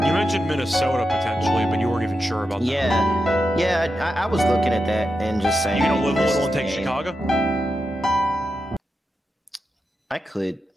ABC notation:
X:1
M:4/4
L:1/8
Q:1/4=83
K:F#mix
V:1 name="Grand piano"
[eg]2 [cf] [eg] [f=a]2 z2 | [K:Dmix] [gb] [Be]3 [df]3 [eg] | [ea] [ce]3 [eg]2 [gb]2 |]
V:2 name="Grand piano"
[F,,E,=A,CF]4 [F,,E,A,CF]4 | [K:Dmix] [E,,G,A,DF]4 [E,,G,A,DF]4 | [D,,G,CDE]4 [D,,G,CDE]4 |]